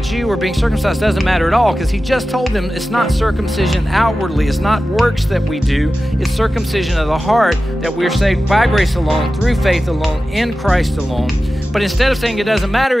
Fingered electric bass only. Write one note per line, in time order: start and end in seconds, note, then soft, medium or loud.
0.00 0.55 C2 medium
0.57 1.04 D2 medium
1.07 2.30 D2 medium
3.09 3.56 D2 medium
3.60 4.33 D2 medium
4.36 4.98 D2 medium
4.99 5.15 G#1 medium
5.18 5.29 G#1 medium
5.30 5.47 G#1 medium
5.62 6.09 C2 medium
6.12 7.35 C2 medium
8.15 8.62 C2 medium
8.65 9.39 C2 medium
9.41 10.65 C2 medium
10.67 11.14 D2 medium
11.17 12.40 D2 medium